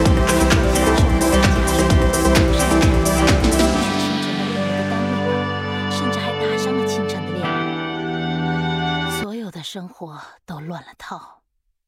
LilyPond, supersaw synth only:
\new Staff \with { instrumentName = "Supersaw synth" } { \time 4/4 \key g \major \tempo 4 = 130 r8 <e' g' c''>16 <e' g' c''>8 <e' g' d''>16 r16 <e' g' a'>16 <e' g' d''>8 <e' g' c''>16 <e' g' d''>16 r16 <e' g' c''>8 <e' g' c''>16 | <e' g' c''>8 <e' g' c''>16 <e' g' c''>8 <e' g' d''>16 r16 <e' g' a'>16 <e' g'>8 <e' g' d''>8 r16 <e' g' a'>16 <e' g' e''>8 | r1 | r1 |
r1 | }